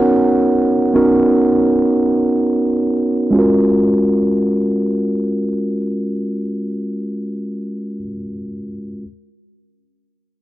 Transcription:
Already playing: B3 C#4 D#4 F#4 A#4 C#5
0.94 B3 C#4 D#4 F#4 A#4
3.31 G#3 C#4 F4
3.37 F#4 A#4

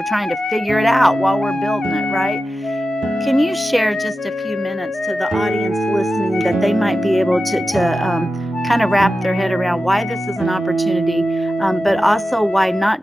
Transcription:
Already playing: E3 G#3 B3 G#5
0.29 F#5
0.67 C#3 E5
1.43 G#5
1.82 G#3 F#5
2.63 E5
3.02 G#3 B3
3.78 D#5
4.17 C#5
4.94 D#5
5.31 A2 F#5
5.71 G#5
6.11 A5
6.32 F#5
6.51 F#3 C#4 E5
7.32 F#5
7.72 B2 E3 E4 G#5
8.54 A5
8.99 B2 F#3 D#4 G#5
9.22 F#5
9.44 D#5
9.69 E5
9.89 F#5
10.36 E3 E5
11.87 G#3

